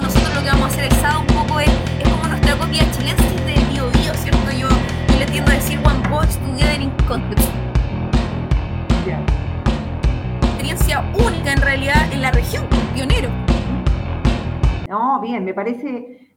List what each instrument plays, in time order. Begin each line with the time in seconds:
0.14 picked electric bass E1, kick, snare, splash, crash
0.32 picked electric bass E1, ride
0.53 picked electric bass D2, kick, snare, ride
0.70 picked electric bass B1, ride
0.90 picked electric bass G#1, kick, snare, ride
1.07 picked electric bass E1, ride
1.28 picked electric bass E1, kick, snare, ride
1.46 picked electric bass E1, ride
1.66 picked electric bass E1, kick, snare, ride
1.85 picked electric bass E1, ride
2.05 picked electric bass B1, kick, snare, ride
2.22 picked electric bass D2, ride
2.43 picked electric bass E1, kick, snare, ride
2.61 picked electric bass D2, ride
2.80 picked electric bass B1, kick, snare, ride
2.99 picked electric bass B1, ride
3.18 picked electric bass E1, kick, snare, ride
3.36 picked electric bass E1, ride
3.56 picked electric bass D2, kick, snare, ride
3.73 picked electric bass B1, ride
3.93 picked electric bass G#1, kick, snare, ride
4.13 picked electric bass E1, ride
4.32 picked electric bass E1, kick, snare, ride
4.50 picked electric bass E1, ride
4.70 picked electric bass E1, kick, snare, ride
4.89 picked electric bass E1, ride
5.08 picked electric bass B1, kick, snare, ride
5.27 picked electric bass D2, ride
5.46 picked electric bass E1, kick, snare, ride
5.65 picked electric bass D2, ride
5.84 picked electric bass B1, kick, snare
6.02 picked electric bass B1, floor tom
6.23 picked electric bass E1, kick, crash
6.40 picked electric bass E1
6.61 picked electric bass D2, kick, snare, crash
6.78 picked electric bass E1
6.99 picked electric bass E1, kick, crash
7.17 picked electric bass B1
7.37 picked electric bass E1, kick, snare, crash
7.54 picked electric bass B1
7.75 picked electric bass E1, kick, crash
7.92 picked electric bass E1
8.13 picked electric bass E1, kick, snare, crash
8.31 picked electric bass E1
8.51 picked electric bass E1, kick, crash
8.69 picked electric bass E1
8.89 picked electric bass E2, kick, snare, crash
9.08 picked electric bass D2
9.28 picked electric bass E1, kick, crash
9.46 picked electric bass E1
9.66 picked electric bass D2, kick, snare, crash
9.85 picked electric bass E1
10.03 picked electric bass E1, kick, crash
10.24 picked electric bass B1
10.42 picked electric bass E1, kick, snare, crash
10.62 picked electric bass B1
10.80 picked electric bass E1, kick, crash
10.99 picked electric bass E1
11.19 picked electric bass E1, kick, snare, crash
11.36 picked electric bass E1
11.57 picked electric bass E1, kick, crash
11.75 picked electric bass E1
11.94 picked electric bass E2, kick, snare, crash
12.12 picked electric bass D2
12.33 picked electric bass E1, kick, crash
12.51 picked electric bass E1
12.71 picked electric bass D2, kick, snare, crash
12.88 picked electric bass E1
13.10 picked electric bass E1, kick, crash
13.28 picked electric bass B1
13.48 picked electric bass E1, kick, snare, crash
13.66 picked electric bass B1
13.86 picked electric bass E1, kick, crash
14.05 picked electric bass E1
14.24 picked electric bass E1, kick, snare, crash
14.45 picked electric bass E1
14.63 picked electric bass E1, kick, crash
14.83 picked electric bass E1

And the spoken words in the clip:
Nosotros lo que vamos a hacer el sábado un poco es, es como nuestra copia chilensis del Bio Bio, ¿cierto? Yo, yo le tiendo a decir One Voice Together in Concepción Ya. experiencia única en realidad en la región, pues pioneros. pues. No, bien, me parece.